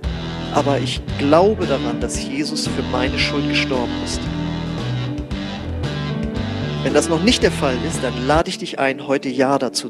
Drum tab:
CC |x---x---x---x---|x---x---x---x---|x---x---x---x---|x---x---x---x---|
SD |---oo-------o---|---oo-------o---|---oo-------o---|---oo-------o---|
BD |o------oo------o|o------oo------o|o------oo------o|o------oo------o|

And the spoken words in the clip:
aber ich glaube daran, dass Jesus für meine Schuld gestorben ist. Wenn das noch nicht der Fall ist, dann lade ich dich ein, heute Ja dazu